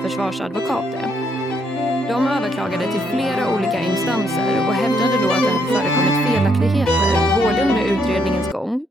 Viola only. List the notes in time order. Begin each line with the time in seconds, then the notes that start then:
Already playing: E4
0.54 G4
0.67 E4
0.82 G4
0.95 E4
1.08 G4
1.21 E4
1.36 G4
1.49 E4
1.62 C4
1.76 D4
1.90 C4
2.02 D4
2.16 C4
2.30 D4
2.42 C4
2.56 D4
2.69 F3
2.82 G#3
2.96 F3
3.09 G#3
3.22 F3
3.36 G#3
3.48 F3
3.62 G#3
3.74 E3
3.88 G3
4.02 E3
4.15 G3
4.27 E3
4.39 G3
4.54 E3
4.66 G3
4.78 C4
4.91 A3
5.04 C4
5.18 A3
5.30 C4
5.44 A3
5.57 C4
5.70 A3
5.82 D4
5.95 C4
6.09 D4
6.22 C4
6.35 D4
6.47 B3
6.61 D4
6.74 B3
6.87 E3
7.00 G3
7.14 E3
7.27 G3
7.41 A3
7.55 G3
7.70 A3
7.83 G3
7.99 B3
8.13 G3
8.27 B3
8.42 G3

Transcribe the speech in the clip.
försvarsadvokat det. De överklagade till flera olika instanser och hävdade då att det hade förekommit felaktigheter både under utredningens gång